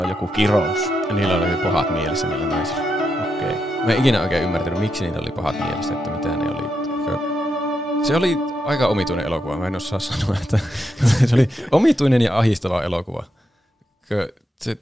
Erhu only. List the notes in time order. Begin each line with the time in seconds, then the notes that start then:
0.34 F#5
0.65 F#5
0.83 E5
1.03 D5
1.23 E5
1.44 F#5
1.65 E5
1.70 D5
1.76 E5
1.87 D5
2.07 F#5
2.31 E5
2.51 D5
2.77 F#5
3.00 E5
3.24 F#5
3.98 D5
5.63 D5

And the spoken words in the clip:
on joku kirous. Ja niillä oli pahat mielessä niillä naisilla. Okei. Okay. Mä en ikinä oikein ymmärtänyt, miksi niillä oli pahat mielessä, että mitä ne oli. Se oli aika omituinen elokuva, mä en osaa sanoa, että se oli omituinen ja ahistava elokuva. Se,